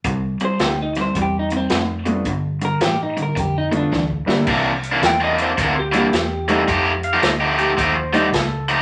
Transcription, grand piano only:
X:1
M:4/4
L:1/8
Q:"Swing" 1/4=109
K:Cmix
V:1 name="Grand piano"
z6 z [A,=B,DF] | z4 z [A,=B,DF] z [C,G,_B,DE] | z4 z [G,B,DE] z [G,A,C_E] | z4 z [G,A,C_E] z2 |]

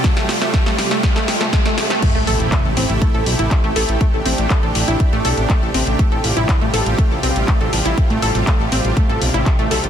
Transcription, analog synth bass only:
X:1
M:4/4
L:1/16
Q:1/4=121
K:Am
V:1 name="Analog synth bass" clef=bass
z16 | z A,,, A,,, A,,, z A,,, A,,, A,,, z A,,, B,,, A,,, z A,,, A,,, A,,, | z A,,, A,,, A,,, z A,,, A,,, A,,, z A,,, B,,, A,,, z A,,, A,,, A,,, | z A,,, A,,, A,,, z A,,, A,,, A,,, z A,,, B,,, A,,, z A,,, A,,, A,,, |
z A,,, A,,, A,,, z A,,, A,,, A,,, z A,,, B,,, A,,, z A,,, B,,, A,,, |]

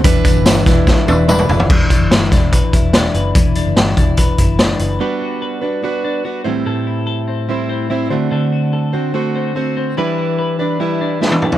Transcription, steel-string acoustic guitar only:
X:1
M:4/4
L:1/8
Q:1/4=145
K:Em
V:1 name="Steel-string acoustic guitar"
[E,G,DEB]3 [DEB]2 [DEB] [G,DEB] [DEB] | z8 | z8 | [G,B,DFB]3 [DFB] [B,DFB]2 [B,DFB] [A,,E,G,CEc]- |
[A,,E,G,CEc]4 [G,CEc]2 [G,CEc] [D,A,CFc]- | [D,A,CFc]3 [CFc] [A,CFc]2 [A,CFc]2 | [E,G,DEB]3 [DEB] [G,DEB]2 [G,DEB]2 |]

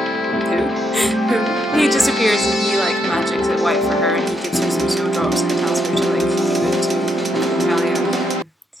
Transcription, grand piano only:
X:1
M:4/4
L:1/16
Q:"Swing 16ths" 1/4=171
K:Dm
V:1 name="Grand piano"
[G,A,CG]3 [G,A,CE]3 [G,A,CG]4- [G,A,CG] [G,A,CG]4- [G,A,CG]- | [G,A,CG]3 [G,A,CE]3 [G,A,CG]4- [G,A,CG] [G,A,CG]4- [G,A,CG]- | [G,A,CG]3 [G,A,CE]3 [G,A,CG]4- [G,A,CG] [G,A,CG]4- [G,A,CG] | z3 [F,G,CE]3 [F,G,CF]4- [F,G,CF] [F,G,CF]4- [F,G,CF]- |
[F,G,CF]3 [F,G,CE]3 [F,G,CF]4- [F,G,CF] [F,G,CF]4- [F,G,CF]- | [F,G,CF]3 [F,G,CE]3 [F,G,CF]4- [F,G,CF] [F,G,CF]4- [F,G,CF] |]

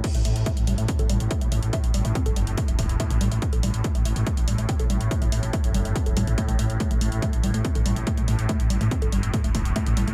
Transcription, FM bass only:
X:1
M:4/4
L:1/16
Q:1/4=142
K:Cmix
V:1 name="FM bass" clef=bass
z A,,, A,,, A,,, z A,,, A,,, A,,, z A,,, A,,, A,,, z B,,, A,,, A,,, | z A,,, A,,, A,,, z G,,, G,,, G,,, z E,,, E,,, E,,, z A,,, A,,, A,,, | z A,,, A,,, A,,, z A,,, A,,, A,,, z A,,, A,,, A,,, z B,,, A,,, A,,, | z A,,, A,,, A,,, z G,,, G,,, G,,, z E,,, A,,, A,,, z A,,, A,,, A,,, |
z A,,, A,,, A,,, z A,,, A,,, A,,, z A,,, A,,, A,,, z B,,, A,,, A,,, | z A,,, A,,, A,,, z G,,, G,,, G,,, z E,,, E,,, E,,, z A,,, A,,, A,,, |]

